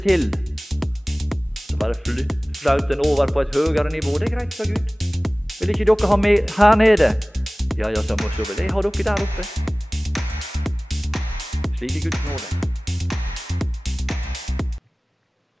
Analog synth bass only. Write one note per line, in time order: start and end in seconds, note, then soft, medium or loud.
0.09 0.19 D2 medium
0.22 0.31 D2 medium
0.46 0.55 D2 medium
0.71 0.80 D2 medium
1.07 1.17 D2 medium
1.20 1.29 D2 medium
1.44 1.54 D1 medium
1.69 1.78 D2 medium
2.05 2.16 D2 medium
2.18 2.28 D2 medium
2.43 2.52 D2 medium
2.67 2.77 D2 medium
3.04 3.14 D2 medium
3.17 3.26 D2 medium
3.41 3.50 D1 medium
3.66 3.75 D2 medium
4.02 4.12 F2 medium
4.15 4.24 F2 medium
4.40 4.49 F2 medium
4.64 4.73 F2 medium
5.00 5.11 F2 medium
5.13 5.23 F2 medium
5.38 5.47 F1 medium
5.62 5.72 F2 medium
5.99 6.09 C2 medium
6.12 6.21 C2 medium
6.36 6.46 C2 medium
6.61 6.70 C2 medium
6.97 7.07 C2 medium
7.10 7.19 C2 medium
7.35 7.44 C2 medium
7.59 7.68 C2 medium
7.95 8.06 D2 medium
8.08 8.18 D2 medium
8.33 8.42 D2 medium
8.58 8.67 D2 medium
8.94 9.04 D2 medium
9.07 9.16 D2 medium
9.31 9.41 D1 medium
9.56 9.65 D2 medium
9.92 10.03 D2 medium
10.05 10.14 D2 medium
10.30 10.39 D2 medium
10.54 10.64 D2 medium
10.90 11.01 D2 medium
11.04 11.13 D2 medium
11.28 11.37 D1 medium
11.53 11.62 D2 medium
11.89 11.99 F2 medium
12.02 12.11 F2 medium
12.27 12.36 F2 medium
12.51 12.60 F2 medium
12.87 12.98 F2 medium
13.00 13.09 F2 medium
13.25 13.34 F1 medium
13.49 13.59 F2 medium
13.86 13.96 C2 medium
13.99 14.08 C2 medium
14.23 14.32 C2 medium
14.48 14.57 C2 medium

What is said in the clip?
til. Så bare flaut den over på et høyere nivå. Det er greit, sa Gud. Vil ikke dere ha med her nede? Ja, ja, så vil jeg ha dere der oppe. Slik er Guds nåde.